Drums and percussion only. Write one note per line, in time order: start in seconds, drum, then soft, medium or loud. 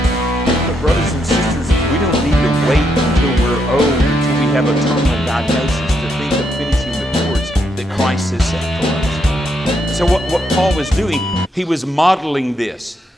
0.04 kick loud
0.04 open hi-hat medium
0.46 snare loud
0.46 open hi-hat medium
0.88 kick loud
0.88 open hi-hat medium
0.99 snare soft
1.29 snare loud
1.29 open hi-hat medium
1.71 kick loud
1.71 open hi-hat soft
2.12 snare loud
2.12 open hi-hat medium
2.33 kick loud
2.33 snare soft
2.53 open hi-hat medium
2.65 snare soft
2.75 kick medium
2.96 snare loud
2.96 open hi-hat medium
3.17 kick loud
3.37 kick medium
3.37 open hi-hat medium
3.79 snare loud
3.79 open hi-hat medium
4.00 kick loud
4.21 open hi-hat medium
4.34 snare soft
4.64 snare medium
4.75 snare medium
4.85 snare medium
4.96 snare medium
5.05 kick medium
5.05 closed hi-hat medium
5.27 closed hi-hat medium
5.48 snare loud
5.48 closed hi-hat medium
5.68 kick medium
5.68 closed hi-hat medium
5.89 kick medium
5.89 closed hi-hat medium
6.10 closed hi-hat medium
6.31 snare loud
6.31 closed hi-hat medium
6.51 closed hi-hat medium
6.72 kick loud
6.72 closed hi-hat medium
6.93 closed hi-hat medium
7.14 snare loud
7.14 closed hi-hat medium
7.35 kick medium
7.35 closed hi-hat medium
7.55 kick loud
7.55 closed hi-hat medium
7.77 closed hi-hat medium
7.98 snare medium
7.98 closed hi-hat medium
8.19 closed hi-hat medium
8.40 kick loud
8.40 closed hi-hat medium
8.61 closed hi-hat medium
8.82 snare loud
8.82 closed hi-hat medium
9.03 kick medium
9.03 closed hi-hat medium
9.24 kick loud
9.24 closed hi-hat medium
9.45 closed hi-hat medium
9.66 snare loud
9.66 closed hi-hat medium
9.87 snare soft
9.87 closed hi-hat medium
10.08 kick loud
10.08 closed hi-hat medium
10.29 closed hi-hat medium
10.50 snare loud
10.50 closed hi-hat medium
10.71 kick medium
10.71 closed hi-hat medium
10.91 kick loud
10.91 closed hi-hat medium
11.12 closed hi-hat medium
11.35 snare medium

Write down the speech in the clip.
But, brothers and sisters, we don't need to wait until we're old or until we have a terminal diagnosis to think of finishing the course that Christ has set for us. And so, what, what Paul was doing, he was modeling this.